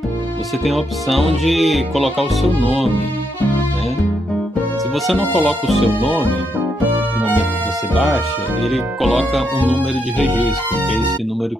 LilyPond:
<<
  \new Staff \with { instrumentName = "Violin section" } { \time 2/4 \key des \major \tempo 4 = 107 f'4. f'8 | \tuplet 3/2 { ges'8 bes'8 aes'8 ees'8 f'8 ges'8~ } | \tuplet 3/2 { ges'8 aes'4 } ees'8.~ ees'32 ges'32 | f'4 r4 |
\key bes \minor des''8. ges''16 f''4 | ees''4. r8 | d''8. ges''16 f''4 | ees''4. r8 |
f''8. bes''16 aes''4 | ges''8. c'''16 bes''8 bes''8 | }
  \new Staff \with { instrumentName = "Trumpet" } { \time 2/4 \key des \major r2 | r2 | r2 | r2 |
\key bes \minor bes'2 | aes'4 c''8 aes'8 | bes'2 | bes'4 c''4 |
des''4. r8 | bes'2 | }
  \new Staff \with { instrumentName = "Nylon-string guitar" } { \time 2/4 \key des \major <bes d' f' aes'>8 r8 <bes d' f' aes'>8 <bes d' f' aes'>8 | <ees ges ees' ges' bes'>8 r8 <ges ees' ges' bes'>8 r8 | <aes, ees aes c' ees' aes'>8 r8 <aes c' ees' aes'>8 r8 | <des aes ees' f' aes'>8 r8 <aes ees' f' aes'>8 <aes ees' f' aes'>8 |
\key bes \minor <bes, f bes des' f' bes'>8 r8 <bes des' f' bes'>8 r8 | <aes, ees ges c' ees' c''>8 r8 <ges c' ees' c''>8 <ges c' ees' c''>8 | <bes, f bes d' f' bes'>8 r8 <bes d' f' bes'>8 r8 | <ees ges ees' ges' bes'>8 r8 <ges ees' ges' bes'>8 <ges ees' ges' bes'>8 |
<bes, f bes des' f' bes'>8 r8 <bes des' f' bes'>8 r8 | <ges des' ges' bes'>8 r8 <ges des' ges' bes'>8 <ges des' ges' bes'>8 | }
  \new Staff \with { instrumentName = "Upright bass" } { \clef bass \time 2/4 \key des \major bes,,4 d,4 | ees,4 ees,4 | aes,,4 c,4 | des,4 f,4 |
\key bes \minor bes,,4 f,4 | aes,,4 ees,4 | bes,,4 f,4 | ees,4 bes,,4 |
bes,,4 f,4 | ges,,4 des,4 | }
>>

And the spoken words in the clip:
você tem a opção de colocar o seu nome, né? Se você não coloca o seu nome no momento que você baixa, ele coloca um número de registro, que é esse número